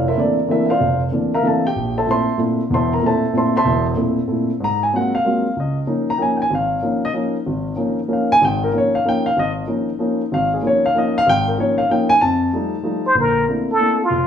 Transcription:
Already playing: grand piano F1 A2
0.08 grand piano E4 A#4 C5 E5
0.17 grand piano E3 A3 A#3 C4 D4 A4 A#4 D5
0.48 grand piano E3 A3 A#3 C4 D4 E4 A#4 C5 E5
0.66 grand piano E5 F5
0.71 grand piano F4 C5 D5
0.80 grand piano F1
1.12 grand piano E3 A3 A#3 C4 D4
1.34 grand piano A#4 E5 F5 A#5
1.42 grand piano E3 A3 A#3 C4 D4
1.47 grand piano A4 E5 F5 A5
1.67 grand piano G4 G5
1.76 grand piano A#1
1.98 grand piano A4 C5 E5 A5
2.07 grand piano A#2 A3 C4 E4
2.11 grand piano C5 E5 A5 C6
2.38 grand piano A#2 A3 C4 E4
2.70 grand piano E1 E2
2.74 grand piano C5 E5 A5 C6
2.93 grand piano A#4 A#5
3.02 grand piano A#2 A3 C4 E4
3.06 grand piano A4 C5 E5 A5
3.33 grand piano A#2 A3 C4 E4
3.37 grand piano C5 E5 A5 C6
3.57 grand piano C5 E5 A5 C6
3.65 grand piano E1 E2
3.96 grand piano A#2 A3 C4 E4
4.27 grand piano A#2 A3 C4 E4
4.60 grand piano G#2
4.64 grand piano A#5
4.83 grand piano G#5
4.93 grand piano F#3 G#3 A#3 C4 F4 F#5
5.15 grand piano F5
5.25 grand piano F#3 G#3 A#3 C4 F4
5.56 grand piano C#2 D#5
5.87 grand piano F3 A#3 C#4 D#4
6.10 grand piano A#5
6.18 grand piano F3 A#3 C#4 D#4 G5
6.22 grand piano G#5
6.37 grand piano G5
6.42 grand piano G#5
6.50 grand piano G#1
6.55 grand piano F5
6.82 grand piano F3 A#3 C#4 D#4
7.05 grand piano D#5
7.13 grand piano F3 A#3 C#4 D#4
7.46 grand piano G#1
7.76 grand piano F3 A#3 C#4 D#4
8.08 grand piano F3 A#3 C#4 D#4
8.13 grand piano F5
8.32 grand piano G#5
8.41 grand piano G#1 G#2 G5
8.64 grand piano A#4
8.73 grand piano F3 A#3 C#4 D#4
8.78 grand piano C#5
8.95 grand piano F5
9.05 grand piano F3 A#3 C#4 D#4 G5
9.26 grand piano F5
9.37 grand piano G#1 D#5
9.67 grand piano F3 A#3 C#4 D#4
9.99 grand piano F3 A#3 C#4 D#4
10.32 grand piano G#1 F5
10.54 grand piano G#4
10.62 grand piano F3 A#3 C#4 D#4
10.67 grand piano C#5
10.86 grand piano F5
10.94 grand piano F3 A#3 C#4 D#4
10.98 grand piano D#5
11.18 grand piano F5
11.27 grand piano G#1 G#2 G5
11.48 grand piano A#4
11.58 grand piano F3 A#3 C#4 D#4 C#5
11.78 grand piano F5
11.89 grand piano F3 A#3 C#4 D#4 G5
12.09 grand piano G#5
12.21 grand piano F2 A5
12.53 grand piano F3 G3 A3 D#4
12.83 grand piano F3 G3 A3 D#4
13.07 muted trumpet C5
13.15 grand piano A#1 D3
13.19 muted trumpet A#4
13.48 grand piano A3 A#3 C4 D4 E4
13.72 muted trumpet A4
13.78 grand piano A3 A#3 C4 D4 E4
14.04 muted trumpet F4
14.10 grand piano F1

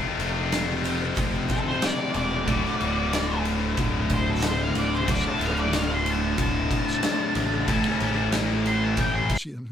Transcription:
Already playing: steel-string acoustic guitar F2 A3 A4, distorted electric guitar F2 C3 F3 A3 C4 F4
0.19 picked electric bass F1, steel-string acoustic guitar C3, ride
0.52 steel-string acoustic guitar A3, snare, ride
0.84 steel-string acoustic guitar C4, ride
1.16 picked electric bass F1, steel-string acoustic guitar F4, kick, ride
1.48 steel-string acoustic guitar C4, lead electric guitar A4, kick, ride
1.67 lead electric guitar C5
1.82 steel-string acoustic guitar F3, lead electric guitar D5, snare, ride
2.14 picked electric bass E1, steel-string acoustic guitar A3, lead electric guitar D5, ride
2.46 picked electric bass D1, distorted electric guitar D2 A2 D3 A3 F#4, kick, ride
2.65 snare
2.81 picked electric bass D1, ride
3.13 snare, ride
3.45 ride
3.77 picked electric bass D1, distorted electric guitar D2 A2 D3, kick, ride
4.10 kick, ride
4.14 lead electric guitar C5
4.30 lead electric guitar A4
4.42 snare, ride
4.47 lead electric guitar C5
4.62 lead electric guitar F5
4.75 picked electric bass D1, lead electric guitar D5, ride
4.95 lead electric guitar C5
5.05 picked electric bass D1, distorted electric guitar D2 A2 D3 A3 F#4, kick, ride
5.10 lead electric guitar D5
5.27 lead electric guitar A5
5.40 picked electric bass D1, ride
5.44 lead electric guitar F5
5.59 lead electric guitar D5
5.73 snare, ride
5.77 lead electric guitar F5
5.94 lead electric guitar C6
6.06 ride
6.11 lead electric guitar A5
6.36 picked electric bass D1, distorted electric guitar D2 A2 D3, kick, ride
6.42 lead electric guitar A5
6.71 kick, ride
7.03 snare, ride
7.35 picked electric bass A1, ride
7.67 picked electric bass A1, distorted electric guitar A2 E3 A3 C#4 E4 A4, kick, ride
7.85 snare
8.00 picked electric bass A1, ride
8.32 snare, ride
8.66 lead electric guitar C6, ride
8.84 lead electric guitar A5
8.96 picked electric bass A1, distorted electric guitar A2 E3 A3, kick, ride
9.00 lead electric guitar G5
9.15 lead electric guitar C6
9.30 lead electric guitar C6, kick, ride

